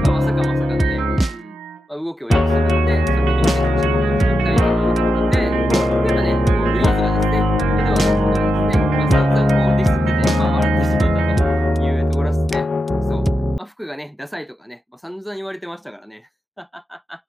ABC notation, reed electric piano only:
X:1
M:6/8
L:1/8
Q:3/8=53
K:Ebdor
V:1 name="Reed electric piano"
[D,DEFc]3 z3 | [E,B,GAdf]3 [E,B,GAdf]3 | [B,FAce]3 [B,FAcde]3 | [A,EBcg]3 [A,EBce]3 |
[D,A,cef]3 [D,A,cea]3 | [E,B,GAdf]3 [E,B,GAda]3 |]